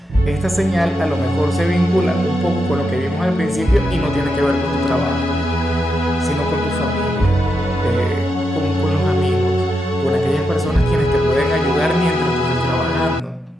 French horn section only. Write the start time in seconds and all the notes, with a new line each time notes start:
0.14 C#4
1.91 B3
2.79 A3
3.68 C#4
5.45 B3
6.34 G#3
7.21 D#4
8.11 C#4
8.98 F#4
9.86 A4
10.74 G#4
11.62 F#4
12.53 E4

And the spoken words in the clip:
esta señal a lo mejor se vincula un poco con lo que vimos al principio y no tiene que ver con tu trabajo, sino con tu familia, eh, con, con los amigos, con aquellas personas quienes te pueden ayudar mientras tú estás trabajando.